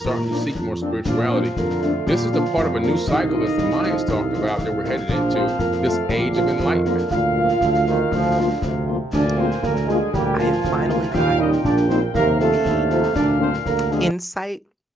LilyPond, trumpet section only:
\new Staff \with { instrumentName = "Trumpet section" } { \time 2/4 \key bes \major \tempo 4 = 119 bes'4. r8 | d''8 c''8 bes'8 a'8 | g'8 f'4 bes'8 | ees''2~ |
ees''4. r8 | d''8 c''8 bes'8 a'8 | g'8 f'4 bes'8 | f''2~ |
f''4. r8 | \key bes \mixolydian d''8 c''8 bes'8 aes'8 | g'8 f'4. | f''8 ees''8 d''8 c''8 |
bes'8 a'4. | d''8 c''8 bes'8 aes'8 | }